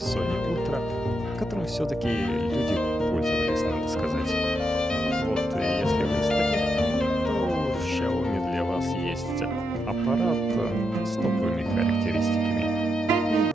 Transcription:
<<
  \new Staff \with { instrumentName = "Violin" } { \time 4/4 \key ees \major \tempo 4 = 125 c''4 bes'2 r4 | g'8 bes'8 d''8 c''8 bes'8 ees''8 c''8 bes'8 | \tuplet 3/2 { c''4 ees''8~ ees''8 d''4 } ees''8 f''8 d''8 ees''8 | \key bes \major bes'8 d''8 f''8 ees''8 d''8 c''8 bes'8 c''8 |
bes'4 a'2~ a'8 r8 | d''2 c''2 | ees''1 | }
  \new Staff \with { instrumentName = "Grand piano" } { \time 4/4 \key ees \major \tuplet 3/2 { bes,,8 g8 bes'8 g'8 ees''8 g'8 bes,,8 bes8 bes'8 d'8 d''8 bes'8 } | \tuplet 3/2 { ees,8 bes8 bes'8 ees'8 ees''8 bes'8 bes,8 bes8 bes'8 ees'8 ees''8 bes'8 } | \tuplet 3/2 { ees,8 c'8 a'8 c''8 f''8 c''8 ees,8 c'8 a'8 c''8 f''8 c''8 } | \key bes \major \tuplet 3/2 { d,8 d'8 bes'8 d''8 f''8 d''8 ees,8 c'8 ees''8 c''8 g''8 c''8 } |
\tuplet 3/2 { f,8 c'8 c''8 f'8 f''8 c''8 c8 c'8 c''8 f'8 f''8 c''8 } | bes,4 <d' f' bes'>4 a,4 <c' f' c''>4 | g,4 <bes ees' ees''>4 <bes ees' ees''>4 <bes ees' ees''>4 | }
  \new Staff \with { instrumentName = "Cello" } { \time 4/4 \key ees \major r1 | r1 | r1 | \key bes \major r1 |
r2. d'8 c'8 | bes4. a8 g8 f8 g8 a8 | bes4 bes4. r8 f'8 ees'8 | }
>>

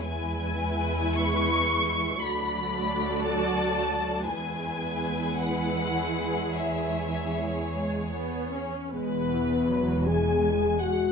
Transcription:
<<
  \new Staff \with { instrumentName = "Violin section" } { \time 6/8 \key e \mixolydian \tempo 4. = 54 gis''4. cis'''4. | b''4. a''4. | gis''4. fis''4. | e''4. r4. |
r2. | }
  \new Staff \with { instrumentName = "Violin section" } { \time 6/8 \key e \mixolydian << { b'2. | d''2. | b'2. | cis''2~ cis''8 r8 |
b'4. gis''4 fis''8 | } \\ { e'2. | a'2. | gis'2.~ | gis'2~ gis'8 r8 |
r2. | } >> }
  \new Staff \with { instrumentName = "French horn section" } { \time 6/8 \key e \mixolydian r2. | r2. | r2. | r2. |
b4. gis'4 fis'8 | }
  \new Staff \with { instrumentName = "Viola section" } { \clef bass \time 6/8 \key e \mixolydian <gis e'>2. | <fis fis'>2. | <gis e'>2.~ | <gis e'>4. gis8 b8 cis'8 |
gis8 e8 fis8 gis4. | }
  \new Staff \with { instrumentName = "Cello section" } { \clef bass \time 6/8 \key e \mixolydian e,2. | d,2. | e,2.~ | e,2~ e,8 r8 |
e,2. | }
  \new Staff \with { instrumentName = "Double bass section" } { \clef bass \time 6/8 \key e \mixolydian r2. | r2. | r2. | r2. |
e,,2. | }
>>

